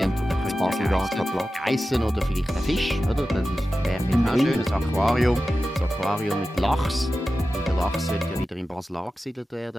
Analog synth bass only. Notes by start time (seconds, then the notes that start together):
0.03 A1
1.94 D2
2.21 F1
2.49 E1
2.90 G1
3.31 B1
3.58 G1
3.99 B1
4.67 D#2
6.58 C2
7.27 B1
7.67 C2
7.94 E2
8.36 C2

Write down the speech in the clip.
Ja, oder er könnte ja geissen, oder vielleicht ein Fisch. Oder? Das wäre vielleicht mhm. auch schön, ein Aquarium, ein Aquarium mit Lachs. Weil der Lachs sollte ja wieder in Basel angesiedelt werden.